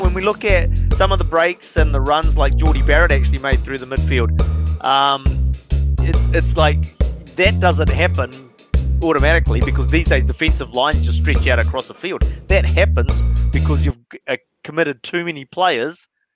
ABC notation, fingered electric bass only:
X:1
M:4/4
L:1/16
Q:"Swing 16ths" 1/4=69
K:Fm
V:1 name="Fingered electric bass" clef=bass
z2 F,,,4 z2 A,,, z A,,, B,,, A,,,2 D,, z | z2 E,,4 z2 C,, z D,, C,, B,,,2 E,, z | z2 F,,4 z2 C,, z C,, D,, C,,2 D,, z | z2 E,,4 z3 D,, E,,2 B,,,2 E,,2 |]